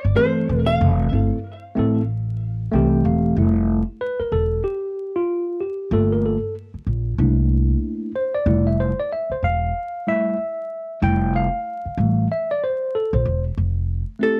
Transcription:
0.00 0.19 D5 loud
0.05 0.15 G1 medium
0.16 1.08 E3 medium
0.16 1.07 A3 medium
0.16 1.08 C4 medium
0.16 0.26 G#4 medium
0.16 0.69 C5 medium
0.26 1.12 A4 medium
0.49 0.76 E1 medium
0.67 3.00 F5 medium
0.81 1.08 F1 loud
1.11 1.29 G1 medium
1.11 1.36 A3 medium
1.11 1.37 C4 medium
1.11 1.37 E4 medium
1.11 1.38 A4 medium
1.75 2.68 A1 medium
1.75 2.00 A3 medium
1.75 2.01 C4 medium
1.75 2.01 E4 medium
1.75 2.02 A4 medium
2.72 3.00 C2 medium
2.72 3.37 E3 medium
2.72 3.36 A3 medium
2.72 3.36 C4 medium
2.72 3.38 G4 medium
2.72 3.03 G5 medium
3.05 3.32 E1 medium
3.05 3.35 F5 medium
3.37 3.80 F1 medium
3.37 3.81 G3 medium
3.37 3.82 A3 medium
3.37 3.82 E4 medium
4.01 4.20 B4 medium
4.19 4.33 A#4 medium
4.19 muted upright bass stroke soft
4.32 4.59 E1 medium
4.32 4.62 A4 medium
4.64 5.16 G4 medium
5.16 5.61 F4 medium
5.60 5.93 G4 medium
5.91 6.35 G1 medium
5.91 6.36 A3 medium
5.91 6.37 A#3 soft
5.91 6.37 F4 medium
5.91 6.12 A4 medium
6.12 6.25 A#4 medium
6.26 6.54 A4 medium
6.74 muted upright bass stroke soft
6.87 7.14 A#1 medium
7.18 7.73 C2 medium
7.18 8.11 A3 soft
7.18 8.11 A#3 soft
7.18 8.11 D4 medium
7.18 8.11 E4 medium
8.16 8.35 C5 medium
8.35 8.67 D5 medium
8.46 8.90 F1 loud
8.46 8.91 G3 medium
8.46 8.91 A3 medium
8.46 8.92 E4 medium
8.67 8.80 E5 medium
8.80 8.99 C5 medium
9.00 9.11 D5 medium
9.12 9.31 E5 medium
9.30 9.44 C5 medium
9.30 muted upright bass stroke soft
9.42 9.70 E1 medium
9.42 10.09 F5 loud
10.07 10.35 G3 soft
10.07 10.36 A3 soft
10.07 10.36 E4 medium
10.07 10.99 E5 loud
11.02 11.45 F1 loud
11.02 11.47 G3 medium
11.02 11.47 A3 medium
11.02 11.47 E4 medium
11.02 11.32 G5 loud
11.36 12.27 F5 loud
11.85 muted upright bass stroke soft
11.97 12.25 A1 medium
11.97 12.27 E3 medium
11.97 12.27 G3 medium
11.97 12.27 A3 soft
12.32 12.50 E5 medium
12.51 12.63 D5 medium
12.64 12.95 C5 medium
12.95 13.14 A4 medium
13.13 13.24 A#1 medium
13.13 13.43 C5 medium
13.25 13.53 E1 medium
13.57 14.01 F1 medium
14.19 14.39 A3 medium
14.19 14.39 C4 medium
14.19 14.39 E4 medium
14.19 14.39 A4 medium
14.23 14.39 G4 medium

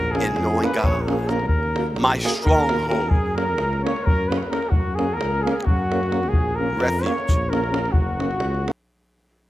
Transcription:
0.00 0.37 A#1 medium
0.00 0.13 A#4 medium
0.00 0.18 A#4 medium
0.12 0.23 A#3 medium
0.12 0.23 C#4 medium
0.12 0.65 G#4 medium
0.12 davul high medium
0.17 0.66 G#4 medium
0.36 0.62 F2 medium
0.36 davul high medium
0.50 davul high soft
0.61 0.71 A#3 medium
0.61 0.70 C#4 medium
0.61 0.86 B4 medium
0.61 davul high medium
0.65 0.86 B4 medium
0.74 davul high soft
0.83 1.51 A#1 medium
0.83 1.04 C#5 medium
0.83 1.03 C#5 loud
0.83 davul low medium
1.01 1.09 A#4 soft
1.07 1.17 A#3 medium
1.07 1.15 C#4 medium
1.07 1.30 G#4 medium
1.07 1.31 G#4 medium
1.07 davul high medium
1.19 davul high soft
1.28 1.38 A#3 medium
1.28 1.37 C#4 medium
1.28 1.46 A#4 medium
1.28 1.47 A#4 medium
1.28 davul high medium
1.39 davul high soft
1.47 1.99 D#2 medium
1.47 1.89 A#4 medium
1.47 1.90 A#4 medium
1.47 davul low medium
1.63 davul high soft
1.76 1.85 A#3 medium
1.76 1.86 F#4 medium
1.76 davul high medium
1.86 davul high soft
1.96 2.24 A#1 medium
1.96 davul high medium
2.11 davul high soft
2.24 2.33 A#3 medium
2.24 2.34 F#4 medium
2.24 2.34 G#4 medium
2.24 davul high medium
2.35 davul high soft
2.44 3.12 D#2 medium
2.44 2.86 A#4 loud
2.44 2.87 A#4 medium
2.44 davul low medium
2.59 davul high soft
2.69 2.78 A#3 soft
2.69 2.79 F#4 medium
2.69 davul high medium
2.88 2.97 A#3 soft
2.88 2.98 F#4 medium
2.88 3.12 A#4 medium
2.88 3.10 A#4 medium
2.88 davul high medium
3.01 davul high soft
3.08 3.61 F#2 medium
3.08 3.34 G#4 medium
3.08 3.36 G#4 medium
3.08 davul low medium
3.35 3.45 A#3 soft
3.35 3.45 C#4 soft
3.35 3.80 A#4 medium
3.35 3.82 A#4 medium
3.35 davul high medium
3.58 3.85 C#2 medium
3.58 davul high medium
3.73 davul high soft
3.82 3.93 A#3 medium
3.82 3.93 C#4 medium
3.82 4.05 C#5 medium
3.82 4.08 C#5 medium
3.87 davul high medium
3.96 davul high soft
4.03 4.42 F#2 medium
4.03 4.29 A#4 medium
4.03 4.30 A#4 loud
4.03 davul low medium
4.28 4.38 A#3 medium
4.28 4.39 C#4 medium
4.28 4.38 B4 medium
4.28 4.39 B4 medium
4.32 davul high medium
4.37 4.51 B4 medium
4.37 4.41 C#5 medium
4.37 4.39 C#5 medium
4.43 davul high soft
4.49 4.58 A#3 medium
4.49 4.59 C#4 medium
4.49 4.71 A#4 medium
4.49 4.70 A#4 medium
4.53 davul high medium
4.62 davul high soft
4.69 5.22 F#2 medium
4.69 4.97 F#4 medium
4.69 davul low medium
4.95 5.06 A#3 medium
4.95 5.07 C#4 medium
4.95 5.16 G#4 medium
4.95 5.19 G#4 medium
4.95 davul high medium
5.14 5.43 A#4 medium
5.14 5.45 A#4 medium
5.20 5.46 C#2 medium
5.20 davul high medium
5.34 davul high soft
5.41 5.54 A#3 medium
5.41 5.53 G#4 medium
5.41 5.54 G#4 medium
5.46 5.54 C#4 medium
5.46 davul high medium
5.51 5.66 G#4 medium
5.51 5.54 A#4 medium
5.51 5.57 A#4 medium
5.55 5.67 G#4 medium
5.64 6.33 F#2 medium
5.64 6.30 F#4 medium
5.64 davul low medium
5.91 6.00 A#3 medium
5.91 5.99 C#4 medium
5.91 davul high medium
6.03 davul high soft
6.11 6.20 A#3 medium
6.11 6.19 C#4 medium
6.11 davul high medium
6.23 davul high soft
6.29 6.81 A#1 medium
6.29 6.60 G#4 medium
6.29 6.57 G#4 medium
6.33 davul low medium
6.56 7.05 A#4 medium
6.56 7.06 A#4 medium
6.60 6.68 A#3 medium
6.60 6.68 C#4 medium
6.80 7.06 F2 medium
6.80 davul high medium
6.93 davul high soft
7.03 7.15 A#3 medium
7.03 7.14 C#4 medium
7.03 7.52 C#5 medium
7.03 7.51 C#5 medium
7.03 davul high medium
7.18 davul high soft
7.29 7.95 A#1 medium
7.29 davul low medium
7.49 7.59 C#4 medium
7.49 7.93 A#4 medium
7.49 7.94 A#4 medium
7.49 davul high medium
7.54 7.61 A#3 medium
7.64 davul high soft
7.71 7.82 A#3 medium
7.71 7.79 C#4 medium
7.71 davul high medium
7.85 davul high soft
7.91 8.42 F#1 medium
7.91 8.72 F#4 medium
7.91 davul low medium
8.20 8.29 A#3 soft
8.20 8.28 C#4 soft
8.20 davul high medium
8.31 davul high soft
8.40 8.66 C#2 medium
8.40 davul high medium
8.54 davul high soft
8.67 8.72 A#3 medium
8.67 8.72 C#4 soft
8.67 davul high medium

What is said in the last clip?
in knowing God my stronghold. Refuge.